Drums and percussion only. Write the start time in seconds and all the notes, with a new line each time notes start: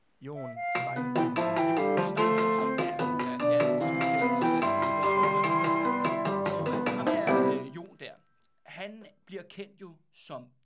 0.75 high bongo, high conga, high timbale, claves, maracas
0.95 high conga, maracas
1.16 high bongo, high conga, high timbale, low timbale, maracas
1.36 high conga, high timbale, claves, maracas
1.56 high bongo, high conga, maracas
1.77 high conga, high timbale, maracas
1.97 high bongo, low bongo, high conga, low timbale, maracas
2.17 high conga, high timbale, claves, maracas
2.38 high bongo, high timbale, maracas
2.58 high bongo, high conga, maracas
2.78 high bongo, high conga, high timbale, low timbale, claves, maracas
2.99 high bongo, high conga, high timbale, maracas
3.19 high bongo, high conga, maracas
3.40 high conga, high timbale, maracas
3.60 high bongo, low bongo, high conga, high timbale, low timbale, claves, maracas
3.80 high bongo, high conga, maracas
4.01 high bongo, high conga, high timbale, claves, maracas
4.21 high conga, maracas
4.41 high bongo, high conga, high timbale, low timbale, maracas
4.62 high conga, high timbale, claves, maracas
4.82 high bongo, high conga, maracas
5.03 high conga, high timbale, maracas
5.23 high bongo, low bongo, high conga, low timbale, maracas
5.43 high conga, high timbale, claves, maracas
5.64 high bongo, high conga, high timbale, maracas
5.84 high bongo, high conga, maracas
6.05 high bongo, high conga, high timbale, low timbale, claves, maracas
6.25 high bongo, high conga, high timbale, maracas
6.46 high bongo, high conga, maracas
6.59 high conga
6.66 high timbale, maracas
6.73 low conga
6.86 high bongo, low bongo, low conga, high timbale, low timbale, claves, maracas
7.00 low conga
7.07 high bongo, high timbale, maracas
7.13 low conga
7.27 low bongo, low conga, low timbale, claves, maracas